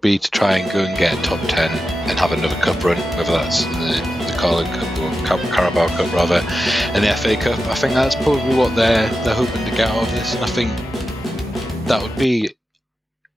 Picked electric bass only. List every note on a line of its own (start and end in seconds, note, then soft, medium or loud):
0.95 1.08 E1 medium
1.10 1.23 E1 medium
1.27 1.39 E1 medium
1.42 1.55 E1 medium
1.58 1.71 E1 medium
1.73 1.86 E1 medium
1.89 2.01 D2 medium
2.03 2.16 C#2 medium
2.20 2.45 D2 medium
2.51 2.63 D2 loud
2.65 2.78 F#2 medium
2.81 2.94 D2 medium
2.97 3.09 D2 medium
3.12 3.25 D2 medium
3.27 3.40 D2 medium
3.43 3.56 E1 medium
3.58 3.71 E1 medium
3.74 3.86 E1 medium
3.89 4.02 E1 medium
4.05 4.17 E1 medium
4.19 4.32 E1 loud
4.35 4.48 D2 medium
4.51 4.63 E1 medium
4.66 4.91 B1 medium
4.96 5.09 B1 medium
5.12 5.24 D#2 medium
5.27 5.40 B1 medium
5.42 5.55 B1 medium
5.57 5.70 B1 medium
5.73 5.86 D#2 medium
5.88 6.01 E1 loud
6.02 6.16 E1 medium
6.19 6.32 E1 medium
6.33 6.46 E1 medium
6.49 6.62 E1 medium
6.64 6.77 E1 medium
6.80 6.93 D2 medium
6.95 7.08 E1 medium
7.11 7.37 D2 medium
7.42 7.54 D2 loud
7.56 7.69 F#2 medium
7.72 7.85 D2 medium
7.86 7.99 D2 medium
8.03 8.16 D2 medium
8.17 8.30 D2 medium
8.34 8.46 E1 medium
8.48 8.61 E1 medium
8.65 8.77 E1 medium
8.79 8.92 E1 medium
8.95 9.08 E1 medium
9.10 9.22 E1 medium
9.26 9.38 D2 medium
9.40 9.53 E1 medium
9.56 9.81 B1 medium
9.86 9.99 B1 medium
10.02 10.14 D#2 medium
10.17 10.29 B1 medium
10.32 10.45 B1 loud
10.47 10.60 B1 medium
10.62 10.75 B1 medium
10.77 10.87 C2 medium
10.92 11.02 C3 medium
11.08 11.18 C2 medium
11.23 11.33 A1 medium
11.39 11.49 C2 medium
11.54 11.64 C2 medium
11.70 11.89 E2 medium
12.00 12.10 D2 medium
12.16 12.24 D2 medium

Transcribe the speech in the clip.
be to try and go and get top ten and have another cup run, whether that's in the the Carling Cup or Carabao Cup rather, and the FA Cup. I think that's probably what they're they're hoping to get out of this, and I think that would be